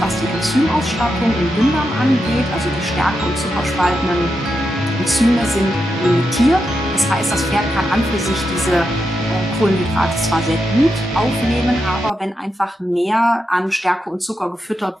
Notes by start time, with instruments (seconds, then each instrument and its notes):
Already playing: clean electric guitar A2 E3 A3
0.02 fingered electric bass A1, overdriven electric guitar A2, clean electric guitar C#4
0.06 overdriven electric guitar F#3
0.13 overdriven electric guitar A2 F#3
0.21 overdriven electric guitar A2 F#3
0.27 overdriven electric guitar A2 F#3
0.33 fingered electric bass A1, overdriven electric guitar A2 F#3, clean electric guitar A3, glockenspiel F#6
0.44 overdriven electric guitar A2 F#3
0.52 overdriven electric guitar A2 F#3
0.59 overdriven electric guitar A2 F#3
0.66 fingered electric bass E2, overdriven electric guitar A2 F#3, clean electric guitar E3
0.74 overdriven electric guitar A2 F#3
0.82 overdriven electric guitar A2 F#3
0.89 overdriven electric guitar A2 F#3
0.98 fingered electric bass C#2, overdriven electric guitar A2 F#3, clean electric guitar C#4, glockenspiel E6
1.05 overdriven electric guitar A2 F#3
1.13 overdriven electric guitar A2 F#3
1.20 overdriven electric guitar A2 F#3
1.28 fingered electric bass D2, overdriven electric guitar D3 F#3, clean electric guitar D3
1.36 overdriven electric guitar D3 F#3
1.44 overdriven electric guitar D3 F#3
1.52 overdriven electric guitar D3 F#3
1.59 fingered electric bass D2, overdriven electric guitar D3 F#3, clean electric guitar A3, glockenspiel C#6
1.67 overdriven electric guitar D3 F#3
1.75 overdriven electric guitar D3 F#3
1.81 overdriven electric guitar D3 F#3
1.90 fingered electric bass A2, overdriven electric guitar D3 F#3, clean electric guitar C#4
1.98 overdriven electric guitar D3 F#3
2.05 overdriven electric guitar D3 F#3
2.12 overdriven electric guitar D3 F#3
2.20 overdriven electric guitar D3 F#3
2.25 fingered electric bass D2, clean electric guitar D3, overdriven electric guitar D3 F#3, glockenspiel F#6
2.36 overdriven electric guitar D3 F#3
2.43 overdriven electric guitar D3 F#3
2.52 overdriven electric guitar D3 F#3
2.56 fingered electric bass D2, overdriven electric guitar D3 F#3, clean electric guitar C#4
2.67 overdriven electric guitar D3 F#3
2.74 overdriven electric guitar D3 F#3
2.82 overdriven electric guitar D3 F#3
2.88 fingered electric bass D2, overdriven electric guitar D3 F#3, clean electric guitar A3
2.99 overdriven electric guitar D3 F#3
3.05 overdriven electric guitar D3 F#3
3.13 overdriven electric guitar D3 F#3
3.20 fingered electric bass D2, clean electric guitar D3, overdriven electric guitar D3 F#3, glockenspiel E6
3.28 overdriven electric guitar D3 F#3
3.36 overdriven electric guitar D3 F#3
3.44 overdriven electric guitar D3 F#3
3.51 fingered electric bass D2, overdriven electric guitar D3 F#3, clean electric guitar C#4
3.59 overdriven electric guitar D3 F#3
3.67 overdriven electric guitar D3 F#3
3.74 overdriven electric guitar D3 F#3
3.82 fingered electric bass C#2, overdriven electric guitar C#3 E3, clean electric guitar C#3, glockenspiel E6
3.90 overdriven electric guitar C#3 E3
3.96 overdriven electric guitar C#3 E3
4.05 overdriven electric guitar C#3 E3
4.12 fingered electric bass C#2, overdriven electric guitar C#3 E3, clean electric guitar G#3
4.21 overdriven electric guitar C#3 E3
4.28 overdriven electric guitar C#3 E3
4.35 overdriven electric guitar C#3 E3
4.43 fingered electric bass C#2, overdriven electric guitar C#3 E3, clean electric guitar C#4, glockenspiel G#6
4.51 overdriven electric guitar C#3 E3
4.57 overdriven electric guitar C#3 E3
4.66 overdriven electric guitar C#3 E3
4.74 fingered electric bass G#2, overdriven electric guitar C#3 E3
4.79 overdriven electric guitar C#3, clean electric guitar E3
4.83 overdriven electric guitar E3
4.90 overdriven electric guitar C#3 E3
4.97 overdriven electric guitar C#3 E3
5.04 overdriven electric guitar C#3 E3
5.10 fingered electric bass C#2, overdriven electric guitar C#3 E3, clean electric guitar C#4
5.20 overdriven electric guitar C#3 E3
5.27 overdriven electric guitar C#3 E3
5.35 overdriven electric guitar C#3 E3
5.41 fingered electric bass C#2, overdriven electric guitar C#3 E3, clean electric guitar G#3, glockenspiel F#6
5.50 overdriven electric guitar C#3 E3
5.57 overdriven electric guitar C#3 E3
5.66 overdriven electric guitar C#3 E3
5.73 fingered electric bass G#2, overdriven electric guitar C#3 E3, clean electric guitar E3
5.81 overdriven electric guitar C#3 E3
5.88 overdriven electric guitar C#3 E3
5.95 overdriven electric guitar C#3 E3
6.04 fingered electric bass B2, overdriven electric guitar C#3 E3, clean electric guitar C#4, glockenspiel E6
6.12 overdriven electric guitar C#3 E3
6.19 overdriven electric guitar C#3 E3
6.26 overdriven electric guitar C#3 E3
6.36 fingered electric bass C#2, overdriven electric guitar C#3 E3, clean electric guitar C#3
6.44 overdriven electric guitar C#3 E3
6.51 overdriven electric guitar C#3 E3
6.59 overdriven electric guitar C#3 E3
6.67 fingered electric bass C#2, overdriven electric guitar C#3 E3, clean electric guitar G#3, glockenspiel C#6
6.73 overdriven electric guitar C#3 E3
6.81 overdriven electric guitar C#3 E3
6.90 overdriven electric guitar C#3 E3
6.96 overdriven electric guitar C#3 E3, clean electric guitar C#4
7.01 fingered electric bass G#2, overdriven electric guitar E3
7.05 overdriven electric guitar C#3
7.12 overdriven electric guitar C#3 E3
7.20 overdriven electric guitar C#3 E3
7.27 overdriven electric guitar C#3 E3, clean electric guitar E3, glockenspiel F#6
7.32 fingered electric bass C#2, overdriven electric guitar C#3 E3
7.43 overdriven electric guitar C#3 E3
7.50 overdriven electric guitar C#3 E3
7.58 overdriven electric guitar C#3 E3
7.63 fingered electric bass C#2, overdriven electric guitar E3, clean electric guitar C#4
7.67 overdriven electric guitar C#3
7.73 overdriven electric guitar C#3 E3
7.81 overdriven electric guitar C#3 E3
7.88 overdriven electric guitar C#3 E3
7.95 fingered electric bass C#2, overdriven electric guitar C#3 E3, clean electric guitar G#3
8.03 overdriven electric guitar C#3 E3
8.11 overdriven electric guitar C#3 E3
8.19 overdriven electric guitar C#3 E3
8.26 fingered electric bass C#2, overdriven electric guitar C#3 E3, clean electric guitar E3, glockenspiel E6
8.34 overdriven electric guitar C#3 E3
8.42 overdriven electric guitar C#3 E3
8.49 overdriven electric guitar C#3 E3
8.56 fingered electric bass C#2, overdriven electric guitar C#3 E3, clean electric guitar C#4
8.63 overdriven electric guitar E3
8.67 overdriven electric guitar C#3
8.72 overdriven electric guitar C#3 E3
8.80 overdriven electric guitar C#3 E3
8.88 fingered electric bass A1, overdriven electric guitar A2 E3 A3 C#4 E4
9.03 overdriven electric guitar A3 C#4 E4
9.19 fingered electric bass A1, overdriven electric guitar E3 A3 C#4 E4
9.50 fingered electric bass A1, overdriven electric guitar A2 E3 A3 C#4 E4
9.84 fingered electric bass E2, muted overdriven electric guitar stroke
10.00 overdriven electric guitar A3 C#4 E4
10.16 fingered electric bass A1
10.31 overdriven electric guitar A3 C#4 E4
10.48 fingered electric bass A1, overdriven electric guitar E3 A3 C#4 E4
10.78 fingered electric bass A1, overdriven electric guitar A2 E3 A3 C#4 E4
10.95 overdriven electric guitar A3 C#4 E4
11.11 fingered electric bass A1, overdriven electric guitar E3 A3 C#4 E4
11.26 overdriven electric guitar A3 C#4 E4
11.41 fingered electric bass D2, overdriven electric guitar D3 A3 D4 F#4
11.57 overdriven electric guitar A3 D4 F#4
11.74 fingered electric bass D2, overdriven electric guitar D3 A3 D4 F#4
12.06 overdriven electric guitar D3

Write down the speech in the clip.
was die Enzymausstattung im Dünndarm angeht. Also die Stärke- und Zuckerspaltenden Enzyme sind limitiert. Das heißt, das Pferd kann an für sich diese äh, Kohlenhydrate zwar sehr gut aufnehmen, aber wenn einfach mehr an Stärke und Zucker gefüttert